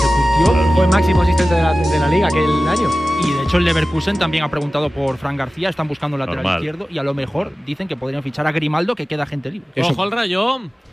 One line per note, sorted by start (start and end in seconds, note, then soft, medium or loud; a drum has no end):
0.00 0.42 A#1 loud
0.00 0.42 A#2 medium
0.00 0.46 A#2 medium
0.00 0.46 C3 medium
0.00 0.42 G#3 medium
0.00 0.42 A#3 medium
0.00 0.45 A#3 medium
0.00 0.42 F4 medium
0.00 0.47 G#4 medium
0.00 0.47 C#5 medium
0.00 0.93 A#5 loud
0.44 1.12 D#2 loud
0.44 7.80 C#3 medium
0.44 4.10 D#3 medium
0.44 7.80 F#3 medium
0.44 4.11 A#3 medium
0.44 7.80 A#3 medium
0.44 7.80 D#4 medium
0.44 4.12 F4 medium
0.44 kick loud
0.44 closed hi-hat medium
0.48 4.12 F#4 medium
0.48 4.13 C#5 medium
0.92 1.42 A#5 loud
0.92 closed hi-hat medium
1.15 3.42 D#2 loud
1.15 kick medium
1.38 1.88 G#5 loud
1.38 snare loud
1.38 closed hi-hat medium
1.84 2.34 A#5 medium
1.84 open hi-hat soft
2.30 3.73 C#6 loud
2.30 closed hi-hat medium
2.76 closed hi-hat medium
2.92 closed hi-hat medium
3.07 closed hi-hat soft
3.22 snare loud
3.22 closed hi-hat medium
3.46 4.34 D#2 loud
3.46 kick loud
3.69 3.93 C6 medium
3.69 open hi-hat medium
3.94 4.82 A#5 medium
4.14 7.80 D#3 medium
4.14 7.80 A#3 medium
4.14 7.81 F4 medium
4.14 closed hi-hat medium
4.18 7.82 F#4 medium
4.18 7.82 C#5 medium
4.61 closed hi-hat medium
4.85 6.19 D#2 loud
4.85 kick loud
5.08 snare loud
5.08 closed hi-hat medium
5.54 closed hi-hat medium
6.00 closed hi-hat medium
6.23 6.67 D#3 loud
6.23 kick loud
6.46 closed hi-hat medium
6.57 closed hi-hat medium
6.69 6.91 D#2 loud
6.69 kick medium
6.69 closed hi-hat medium
6.81 closed hi-hat medium